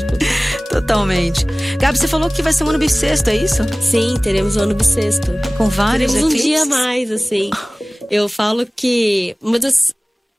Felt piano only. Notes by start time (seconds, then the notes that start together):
Already playing: A4
0.30 B4
0.52 C#5
0.95 B4
1.15 C#5
2.02 C#5
2.23 C#5
2.66 A4
2.87 A4
3.73 B4
3.94 C#5
4.37 B4
4.59 C#5
5.45 C#5
5.65 C#5
6.09 B4
6.30 A4
7.16 B4
7.37 C#5
7.80 B4
8.01 C#5